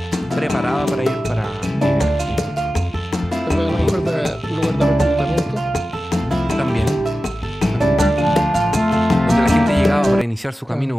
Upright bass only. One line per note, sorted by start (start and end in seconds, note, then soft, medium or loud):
0.00 0.23 F2 medium
0.21 0.48 C2 medium
0.49 0.77 E2 medium
0.78 0.87 E2 medium
0.97 1.24 A#1 medium
1.25 1.43 A1 medium
1.44 1.72 A1 medium
1.72 1.99 C#2 medium
2.00 2.27 D2 medium
2.28 2.37 D2 medium
2.48 2.74 D2 medium
2.75 2.93 F2 medium
2.94 3.21 F2 medium
3.22 3.49 F2 medium
3.50 3.77 E2 medium
3.78 3.87 E2 medium
3.97 4.24 E2 medium
4.25 4.43 A1 medium
4.43 4.72 A1 medium
4.72 4.99 C#2 medium
5.00 5.27 D2 medium
5.27 5.37 D2 medium
5.46 5.73 C2 medium
5.74 5.92 F2 medium
5.93 6.23 F2 medium
6.21 6.48 C2 medium
6.49 6.76 E2 medium
6.77 6.86 E2 medium
6.96 7.23 A#1 medium
7.24 7.42 A1 medium
7.43 7.60 G1 medium
7.61 7.78 A1 medium
7.80 7.97 C#2 medium
7.99 8.25 D2 loud
8.27 8.45 D2 medium
8.55 8.72 A1 medium
8.73 9.09 F2 loud
9.10 9.46 C2 medium
9.47 9.74 E2 loud
9.75 9.93 E2 medium
10.04 10.21 A#1 medium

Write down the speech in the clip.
preparada para ir para eh, el... Tal vez a lo mejor de un lugar de reclutamiento. También, también. Donde la gente llegaba para iniciar su camino Ah.